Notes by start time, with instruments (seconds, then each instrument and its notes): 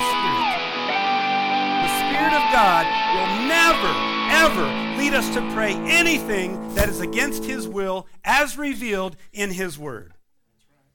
Already playing: overdriven electric guitar E3 B3 E4, lead electric guitar B5
0.10 overdriven electric guitar E3 B3 E4 G#4
0.41 overdriven electric guitar B3 E4 G#4
0.45 overdriven electric guitar E3
0.55 overdriven electric guitar E2 B2 E3 B3 E4 G#4
0.72 overdriven electric guitar E3 B3 E4 G#4
0.88 overdriven electric guitar G2 D3 G3 B3 D4 G4, lead electric guitar G5
1.03 overdriven electric guitar G3 B3 D4 G4
1.18 overdriven electric guitar G2 D3 G3 B3 D4 G4
1.51 overdriven electric guitar G3 B3 D4 G4
1.82 overdriven electric guitar G2 D3 G3 B3 D4 G4
1.99 overdriven electric guitar G3 B3 D4 G4
2.14 lead electric guitar A5, muted overdriven electric guitar stroke
2.29 overdriven electric guitar G3 B3 D4 G4
2.44 overdriven electric guitar A2 E3 A3 C#4 A4
2.61 overdriven electric guitar A3 C#4 A4
2.92 overdriven electric guitar A3 C#4 A4
3.06 overdriven electric guitar A2 E3 A3 C#4 A4
3.23 overdriven electric guitar A3 C#4 A4
3.38 overdriven electric guitar E3 A3 C#4 A4
3.53 overdriven electric guitar A3 C#4 A4
3.69 overdriven electric guitar A2 E3 A3 C#4
3.73 overdriven electric guitar E4, lead electric guitar C#6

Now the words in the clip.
Spirit. The Spirit of God will never, ever lead us to pray anything that is against His will as revealed in His Word.